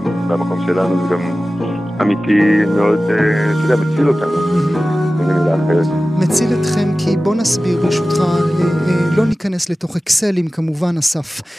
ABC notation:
X:1
M:4/4
L:1/16
Q:1/4=78
K:Ebm
V:1 name="Alto flute"
D12 B4 | B4 A4 G2 F2 E4 | G4 z2 A6 B4 |]
V:2 name="Felt piano"
[F,B,DB]4 [F,B,Dd]4 [F,B,DB]2 [F,B,DF]2 [F,B,DB]4 | [G,DEB]4 [DEGB]4 [G,DEB]4 [G,DEB]4 | [G,CEA]4 [G,CEc]4 [G,CEA]4 [G,B,CEA]4 |]
V:3 name="Felt piano" clef=bass
B,,6 z8 z2 | E,6 z8 z2 | A,,6 z8 z2 |]
V:4 name="Fingered electric bass" clef=bass
B,,,6 B,,,4 B,,,4 B,,,2 | E,,4- E,, z F,,2 E,,6 E,,2 | A,,,4- A,,, z C,,2 A,,,8 |]